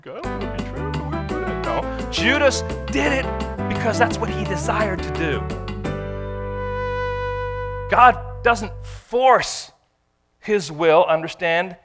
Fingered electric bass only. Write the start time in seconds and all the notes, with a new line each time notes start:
0.24 G1
0.76 D2
1.29 A1
2.17 E2
2.70 C2
3.58 G2
4.10 D2
4.97 D2
5.50 G1
5.86 G1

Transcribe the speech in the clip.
guy. I want to betray. I want to do that." No, Judas did it because that's what he desired to do. God doesn't force his will. Understand?